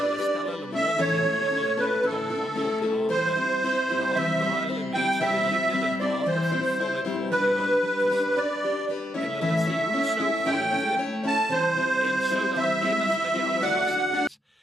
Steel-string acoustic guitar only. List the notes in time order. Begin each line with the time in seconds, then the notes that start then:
Already playing: G3 D4 G4 B4
0.19 D4 G4 B4
0.46 G3 D4 G4 B4
0.72 A3 C#4 E4 A4
0.98 A2 E3 A3 C#4 E4 A4
1.24 A3 C#4 E4 A4
1.50 A3 C#4 E4 A4
1.78 A3 C#4 E4 A4
2.03 A2 E3 A3 C#4 E4 A4
2.30 A3 C#4 E4 A4
2.55 A3 C#4 E4 A4
2.82 A3 C#4 E4 A4
3.09 C3 E3 G3 C4 E4 C5
3.36 G3 C4 E4 C5
3.62 G3 C4 E4 C5
3.89 G3 C4 E4 C5
4.16 C3 E3 G3 C4 E4 C5
4.42 G3 C4 E4 C5
4.68 G3 C4 E4 C5
4.94 G3 C4 E4 C5
5.21 C3 E3 G3 C4 E4 C5
5.47 G3 C4 E4 C5
5.73 G3 C4 E4 C5
6.00 G3 C4 E4 C5
6.26 C3 E3 G3 C4 E4 C5
6.52 G3 C4 E4 C5
6.79 G3 C4 E4 C5
7.05 G3 C4 E4 C5
7.32 G3 D4 G4 B4
7.57 D4 G4 B4
7.83 G3 D4 G4 B4
8.10 D4 G4 B4
8.37 G3 D4 G4 B4
8.63 D4 G4 B4
8.88 G3 D4 G4 B4
9.14 A3 C#4 E4 C#5
9.41 A2 E3 A3 C#4 E4 C#5
9.67 A3 C#4 E4 C#5
9.93 A3 C#4 E4 C#5
10.18 A3 C#4 E4 C#5
10.45 A2 E3 A3 C#4 E4 C#5
10.71 A3 C#4 E4 C#5
10.97 A3 C#4 E4 C#5
11.23 A3 C#4 E4 C#5
11.49 C3 E3 G3 C4 E4 C5
11.76 G3 C4 E4 C5
12.02 G3 C4 E4 C5
12.30 G3 C4 E4 C5
12.55 C3 E3 G3 C4 E4 C5
12.82 G3 C4 E4 C5
13.08 G3 C4 E4 C5
13.33 G3 C4 E4 C5
13.61 D3 A3 D4 F#4 D5
13.87 D4 F#4 D5
14.13 A3 D4 F#4 D5